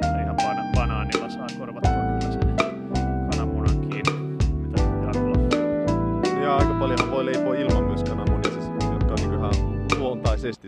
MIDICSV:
0, 0, Header, 1, 7, 480
1, 0, Start_track
1, 0, Key_signature, 1, "major"
1, 0, Tempo, 731707
1, 1208, Time_signature, 4, 2, 24, 8
1, 6918, End_track
2, 0, Start_track
2, 0, Title_t, "Felt piano"
2, 0, Program_c, 0, 0
2, 12, Note_on_c, 0, 77, 91
2, 252, Note_on_c, 0, 79, 115
2, 257, Note_off_c, 0, 77, 0
2, 1212, Note_on_c, 0, 78, 102
2, 1239, Note_off_c, 0, 79, 0
2, 1692, Note_on_c, 0, 76, 93
2, 1704, Note_off_c, 0, 78, 0
2, 1745, Note_off_c, 0, 76, 0
2, 1932, Note_on_c, 0, 78, 73
2, 2624, Note_off_c, 0, 78, 0
2, 3374, Note_on_c, 0, 59, 93
2, 3594, Note_off_c, 0, 59, 0
2, 3613, Note_on_c, 0, 62, 101
2, 3853, Note_on_c, 0, 64, 82
2, 3858, Note_off_c, 0, 62, 0
2, 4089, Note_on_c, 0, 66, 99
2, 4098, Note_off_c, 0, 64, 0
2, 4330, Note_on_c, 0, 64, 111
2, 4336, Note_off_c, 0, 66, 0
2, 4814, Note_on_c, 0, 62, 90
2, 4823, Note_off_c, 0, 64, 0
2, 5034, Note_off_c, 0, 62, 0
2, 5052, Note_on_c, 0, 59, 92
2, 6704, Note_off_c, 0, 59, 0
2, 6918, End_track
3, 0, Start_track
3, 0, Title_t, "Analog synth pad"
3, 0, Program_c, 1, 89
3, 0, Note_on_c, 1, 48, 81
3, 0, Note_on_c, 1, 51, 65
3, 0, Note_on_c, 1, 58, 79
3, 1181, Note_off_c, 1, 51, 0
3, 1190, Note_off_c, 1, 48, 0
3, 1190, Note_off_c, 1, 58, 0
3, 1207, Note_on_c, 1, 57, 76
3, 1208, Note_on_c, 1, 48, 73
3, 1208, Note_on_c, 1, 67, 85
3, 2158, Note_off_c, 1, 57, 0
3, 2158, Note_off_c, 1, 67, 0
3, 2164, Note_on_c, 1, 50, 70
3, 2164, Note_on_c, 1, 64, 72
3, 2164, Note_on_c, 1, 66, 87
3, 3109, Note_off_c, 1, 48, 0
3, 3116, Note_off_c, 1, 50, 0
3, 3116, Note_off_c, 1, 66, 0
3, 3117, Note_off_c, 1, 64, 0
3, 3124, Note_on_c, 1, 71, 78
3, 3126, Note_on_c, 1, 64, 81
3, 3126, Note_on_c, 1, 76, 83
3, 5042, Note_on_c, 1, 80, 68
3, 5980, Note_off_c, 1, 71, 0
3, 5981, Note_off_c, 1, 64, 0
3, 5981, Note_off_c, 1, 76, 0
3, 5996, Note_off_c, 1, 80, 0
3, 6003, Note_on_c, 1, 81, 78
3, 6004, Note_on_c, 1, 51, 77
3, 6004, Note_on_c, 1, 74, 67
3, 6918, Note_off_c, 1, 51, 0
3, 6918, Note_off_c, 1, 74, 0
3, 6918, Note_off_c, 1, 81, 0
3, 6918, End_track
4, 0, Start_track
4, 0, Title_t, "Tine electric piano"
4, 0, Program_c, 2, 4
4, 0, Control_c, 2, 64, 127
4, 0, Note_on_c, 2, 55, 69
4, 0, Note_on_c, 2, 58, 63
4, 0, Note_on_c, 2, 60, 66
4, 0, Note_on_c, 2, 62, 88
4, 0, Note_on_c, 2, 63, 63
4, 0, Note_on_c, 2, 70, 69
4, 372, Note_off_c, 2, 55, 0
4, 377, Note_off_c, 2, 60, 0
4, 380, Note_off_c, 2, 58, 0
4, 384, Note_off_c, 2, 63, 0
4, 388, Note_off_c, 2, 70, 0
4, 1194, Note_on_c, 2, 55, 91
4, 1203, Note_on_c, 2, 59, 74
4, 1211, Note_on_c, 2, 60, 91
4, 1216, Control_c, 2, 64, 0
4, 1219, Note_on_c, 2, 64, 84
4, 1221, Note_off_c, 2, 62, 0
4, 1226, Note_on_c, 2, 69, 99
4, 1342, Control_c, 2, 64, 127
4, 1746, Note_off_c, 2, 55, 0
4, 1751, Note_off_c, 2, 59, 0
4, 1755, Note_off_c, 2, 60, 0
4, 1758, Note_off_c, 2, 64, 0
4, 1762, Note_off_c, 2, 69, 0
4, 1905, Note_on_c, 2, 55, 67
4, 1912, Note_on_c, 2, 59, 63
4, 1919, Note_on_c, 2, 60, 66
4, 1927, Note_on_c, 2, 64, 66
4, 1935, Note_on_c, 2, 67, 65
4, 2149, Note_off_c, 2, 60, 0
4, 2149, Note_on_c, 2, 54, 66
4, 2156, Note_off_c, 2, 55, 0
4, 2156, Note_on_c, 2, 60, 69
4, 2160, Note_off_c, 2, 59, 0
4, 2163, Note_off_c, 2, 64, 0
4, 2163, Note_on_c, 2, 62, 64
4, 2171, Note_on_c, 2, 64, 58
4, 2172, Note_off_c, 2, 67, 0
4, 2176, Control_c, 2, 64, 0
4, 2181, Note_on_c, 2, 69, 71
4, 2277, Control_c, 2, 64, 127
4, 2936, Note_off_c, 2, 54, 0
4, 2939, Note_off_c, 2, 60, 0
4, 2943, Note_off_c, 2, 62, 0
4, 2947, Note_off_c, 2, 64, 0
4, 2951, Note_off_c, 2, 69, 0
4, 3116, Note_on_c, 2, 52, 113
4, 3124, Note_on_c, 2, 57, 89
4, 3132, Note_on_c, 2, 59, 100
4, 3136, Control_c, 2, 64, 0
4, 3140, Note_on_c, 2, 62, 100
4, 3147, Note_on_c, 2, 67, 109
4, 3232, Control_c, 2, 64, 127
4, 3395, Note_off_c, 2, 52, 0
4, 3398, Note_off_c, 2, 57, 0
4, 3403, Note_off_c, 2, 59, 0
4, 3406, Note_off_c, 2, 62, 0
4, 3410, Note_off_c, 2, 67, 0
4, 3499, Note_on_c, 2, 52, 59
4, 3506, Note_on_c, 2, 57, 59
4, 3514, Note_on_c, 2, 59, 57
4, 3521, Note_on_c, 2, 62, 57
4, 3530, Note_on_c, 2, 69, 66
4, 3767, Note_off_c, 2, 52, 0
4, 3771, Note_off_c, 2, 57, 0
4, 3775, Note_off_c, 2, 59, 0
4, 3778, Note_off_c, 2, 62, 0
4, 3783, Note_off_c, 2, 69, 0
4, 3829, Note_on_c, 2, 52, 73
4, 3836, Note_on_c, 2, 57, 60
4, 3843, Note_on_c, 2, 59, 66
4, 3852, Note_on_c, 2, 62, 54
4, 3860, Note_on_c, 2, 55, 76
4, 4553, Note_off_c, 2, 52, 0
4, 4557, Note_off_c, 2, 57, 0
4, 4560, Note_off_c, 2, 59, 0
4, 4564, Note_off_c, 2, 62, 0
4, 4569, Note_off_c, 2, 55, 0
4, 5029, Note_on_c, 2, 52, 101
4, 5038, Note_on_c, 2, 57, 70
4, 5045, Note_on_c, 2, 59, 84
4, 5052, Note_on_c, 2, 61, 80
4, 5057, Control_c, 2, 64, 0
4, 5061, Note_on_c, 2, 68, 99
4, 5183, Control_c, 2, 64, 127
4, 5311, Note_off_c, 2, 52, 0
4, 5316, Note_off_c, 2, 57, 0
4, 5319, Note_off_c, 2, 59, 0
4, 5323, Note_off_c, 2, 61, 0
4, 5327, Note_off_c, 2, 68, 0
4, 5412, Note_on_c, 2, 52, 63
4, 5418, Note_on_c, 2, 57, 56
4, 5426, Note_on_c, 2, 59, 50
4, 5435, Note_on_c, 2, 61, 57
4, 5441, Note_on_c, 2, 68, 64
4, 5684, Note_off_c, 2, 52, 0
4, 5687, Note_off_c, 2, 57, 0
4, 5691, Note_off_c, 2, 59, 0
4, 5695, Note_off_c, 2, 61, 0
4, 5698, Note_off_c, 2, 68, 0
4, 5743, Note_on_c, 2, 52, 79
4, 5752, Note_on_c, 2, 57, 74
4, 5759, Note_on_c, 2, 59, 72
4, 5767, Note_on_c, 2, 61, 81
4, 5775, Note_on_c, 2, 68, 89
4, 5986, Note_on_c, 2, 51, 76
4, 5987, Note_off_c, 2, 57, 0
4, 5995, Note_on_c, 2, 57, 77
4, 5996, Note_off_c, 2, 52, 0
4, 6002, Note_on_c, 2, 48, 70
4, 6004, Note_off_c, 2, 59, 0
4, 6008, Note_off_c, 2, 61, 0
4, 6010, Note_on_c, 2, 62, 70
4, 6012, Note_off_c, 2, 68, 0
4, 6017, Control_c, 2, 64, 0
4, 6017, Note_on_c, 2, 65, 68
4, 6060, Note_on_c, 2, 67, 94
4, 6063, Note_off_c, 2, 65, 0
4, 6142, Control_c, 2, 64, 127
4, 6774, Note_off_c, 2, 51, 0
4, 6779, Note_off_c, 2, 57, 0
4, 6782, Note_off_c, 2, 48, 0
4, 6786, Note_off_c, 2, 62, 0
4, 6811, Note_off_c, 2, 67, 0
4, 6918, End_track
5, 0, Start_track
5, 0, Title_t, "Fingered electric bass"
5, 0, Program_c, 3, 33
5, 11, Note_on_c, 3, 39, 90
5, 215, Note_off_c, 3, 39, 0
5, 484, Note_on_c, 3, 36, 95
5, 692, Note_off_c, 3, 36, 0
5, 1209, Note_on_c, 3, 33, 105
5, 1537, Note_off_c, 3, 33, 0
5, 1589, Note_on_c, 3, 33, 90
5, 1673, Note_off_c, 3, 33, 0
5, 1928, Note_on_c, 3, 36, 98
5, 2134, Note_off_c, 3, 36, 0
5, 2170, Note_on_c, 3, 38, 104
5, 2291, Note_off_c, 3, 38, 0
5, 2311, Note_on_c, 3, 38, 83
5, 2394, Note_off_c, 3, 38, 0
5, 2403, Note_on_c, 3, 50, 100
5, 2611, Note_off_c, 3, 50, 0
5, 2649, Note_on_c, 3, 50, 108
5, 2855, Note_off_c, 3, 50, 0
5, 2889, Note_on_c, 3, 38, 84
5, 3094, Note_off_c, 3, 38, 0
5, 3128, Note_on_c, 3, 31, 103
5, 3456, Note_off_c, 3, 31, 0
5, 3508, Note_on_c, 3, 35, 89
5, 3592, Note_off_c, 3, 35, 0
5, 3849, Note_on_c, 3, 33, 77
5, 4054, Note_off_c, 3, 33, 0
5, 4323, Note_on_c, 3, 33, 86
5, 4653, Note_off_c, 3, 33, 0
5, 5047, Note_on_c, 3, 30, 89
5, 5376, Note_off_c, 3, 30, 0
5, 5426, Note_on_c, 3, 33, 104
5, 5512, Note_off_c, 3, 33, 0
5, 5767, Note_on_c, 3, 32, 91
5, 5973, Note_off_c, 3, 32, 0
5, 6008, Note_on_c, 3, 29, 103
5, 6214, Note_off_c, 3, 29, 0
5, 6242, Note_on_c, 3, 31, 88
5, 6573, Note_off_c, 3, 31, 0
5, 6918, End_track
6, 0, Start_track
6, 0, Title_t, "Muted fingered electric bass strokes"
6, 3752, Note_on_c, 9, 29, 39
6, 3818, Note_off_c, 9, 29, 0
6, 5671, Note_on_c, 9, 29, 46
6, 5737, Note_off_c, 9, 29, 0
6, 6918, End_track
7, 0, Start_track
7, 0, Title_t, "Drums"
7, 18, Note_on_c, 9, 42, 61
7, 84, Note_off_c, 9, 42, 0
7, 261, Note_on_c, 9, 42, 106
7, 327, Note_off_c, 9, 42, 0
7, 484, Note_on_c, 9, 36, 76
7, 496, Note_on_c, 9, 42, 67
7, 549, Note_off_c, 9, 36, 0
7, 561, Note_off_c, 9, 42, 0
7, 736, Note_on_c, 9, 42, 98
7, 752, Note_on_c, 9, 37, 103
7, 802, Note_off_c, 9, 42, 0
7, 818, Note_off_c, 9, 37, 0
7, 975, Note_on_c, 9, 42, 63
7, 1041, Note_off_c, 9, 42, 0
7, 1208, Note_on_c, 9, 36, 117
7, 1216, Note_on_c, 9, 42, 75
7, 1274, Note_off_c, 9, 36, 0
7, 1281, Note_off_c, 9, 42, 0
7, 1450, Note_on_c, 9, 42, 47
7, 1516, Note_off_c, 9, 42, 0
7, 1587, Note_on_c, 9, 36, 103
7, 1653, Note_off_c, 9, 36, 0
7, 1697, Note_on_c, 9, 42, 74
7, 1706, Note_on_c, 9, 37, 112
7, 1763, Note_off_c, 9, 42, 0
7, 1772, Note_off_c, 9, 37, 0
7, 1938, Note_on_c, 9, 42, 60
7, 2004, Note_off_c, 9, 42, 0
7, 2180, Note_on_c, 9, 42, 105
7, 2246, Note_off_c, 9, 42, 0
7, 2402, Note_on_c, 9, 36, 75
7, 2415, Note_on_c, 9, 42, 60
7, 2468, Note_off_c, 9, 36, 0
7, 2481, Note_off_c, 9, 42, 0
7, 2569, Note_on_c, 9, 37, 33
7, 2635, Note_off_c, 9, 37, 0
7, 2657, Note_on_c, 9, 42, 93
7, 2673, Note_on_c, 9, 37, 118
7, 2722, Note_off_c, 9, 42, 0
7, 2738, Note_off_c, 9, 37, 0
7, 2888, Note_on_c, 9, 36, 100
7, 2894, Note_on_c, 9, 42, 74
7, 2953, Note_off_c, 9, 36, 0
7, 2960, Note_off_c, 9, 42, 0
7, 3127, Note_on_c, 9, 36, 115
7, 3134, Note_on_c, 9, 42, 64
7, 3193, Note_off_c, 9, 36, 0
7, 3200, Note_off_c, 9, 42, 0
7, 3368, Note_on_c, 9, 42, 43
7, 3433, Note_off_c, 9, 42, 0
7, 3506, Note_on_c, 9, 36, 96
7, 3572, Note_off_c, 9, 36, 0
7, 3616, Note_on_c, 9, 42, 81
7, 3625, Note_on_c, 9, 37, 111
7, 3682, Note_off_c, 9, 42, 0
7, 3691, Note_off_c, 9, 37, 0
7, 3858, Note_on_c, 9, 42, 62
7, 3924, Note_off_c, 9, 42, 0
7, 4100, Note_on_c, 9, 42, 94
7, 4166, Note_off_c, 9, 42, 0
7, 4322, Note_on_c, 9, 36, 80
7, 4334, Note_on_c, 9, 42, 63
7, 4387, Note_off_c, 9, 36, 0
7, 4399, Note_off_c, 9, 42, 0
7, 4575, Note_on_c, 9, 42, 98
7, 4591, Note_on_c, 9, 37, 113
7, 4641, Note_off_c, 9, 42, 0
7, 4657, Note_off_c, 9, 37, 0
7, 4813, Note_on_c, 9, 42, 69
7, 4879, Note_off_c, 9, 42, 0
7, 5047, Note_on_c, 9, 36, 119
7, 5054, Note_on_c, 9, 42, 62
7, 5112, Note_off_c, 9, 36, 0
7, 5120, Note_off_c, 9, 42, 0
7, 5287, Note_on_c, 9, 42, 41
7, 5352, Note_off_c, 9, 42, 0
7, 5425, Note_on_c, 9, 36, 103
7, 5491, Note_off_c, 9, 36, 0
7, 5535, Note_on_c, 9, 42, 72
7, 5544, Note_on_c, 9, 37, 104
7, 5600, Note_off_c, 9, 42, 0
7, 5609, Note_off_c, 9, 37, 0
7, 5777, Note_on_c, 9, 42, 63
7, 5842, Note_off_c, 9, 42, 0
7, 5910, Note_on_c, 9, 36, 91
7, 5976, Note_off_c, 9, 36, 0
7, 6018, Note_on_c, 9, 42, 95
7, 6083, Note_off_c, 9, 42, 0
7, 6241, Note_on_c, 9, 36, 73
7, 6253, Note_on_c, 9, 42, 72
7, 6307, Note_off_c, 9, 36, 0
7, 6319, Note_off_c, 9, 42, 0
7, 6492, Note_on_c, 9, 42, 96
7, 6508, Note_on_c, 9, 37, 112
7, 6558, Note_off_c, 9, 42, 0
7, 6574, Note_off_c, 9, 37, 0
7, 6726, Note_on_c, 9, 36, 91
7, 6732, Note_on_c, 9, 42, 71
7, 6792, Note_off_c, 9, 36, 0
7, 6797, Note_off_c, 9, 42, 0
7, 6918, End_track
0, 0, End_of_file